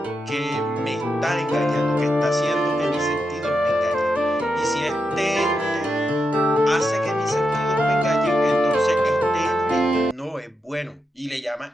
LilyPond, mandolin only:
\new Staff \with { instrumentName = "Mandolin" } { \time 3/4 \key d \minor \tempo 4 = 124 a8 a'8 a8 cis''8 e'8 cis''8 | a8 a'8 f''8 a'8 f'8 a'8 | a8 c''8 f''8 c''8 d'8 c''8 | g8 bes'8 e''8 bes'8 e'8 bes'8 |
a8 a'8 e''8 a'8 a8 cis''8 | a8 f'8 a'8 f''8 f'8 a'8 | a8 f'8 c''8 g''8 f'8 c''8 | }